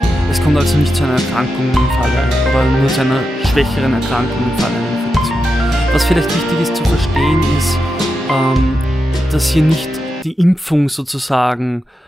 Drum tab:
RD |x-x-x-|xxx-x-|x-x-x-|xxx-x-|
HH |------|------|------|------|
SD |----o-|----o-|----o-|----o-|
BD |o-----|o-----|o-----|o-----|

RD |x-x-x-|------|
HH |------|x-x-x-|
SD |----o-|--r-r-|
BD |o-----|o-----|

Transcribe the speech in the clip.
Es kommt also nicht zu einer Erkrankung im Falle oder nur zu einer schwächeren Erkrankung im Falle einer Infektion. Was vielleicht wichtig ist zu verstehen, ist, ähm, dass hier nicht die Impfung sozusagen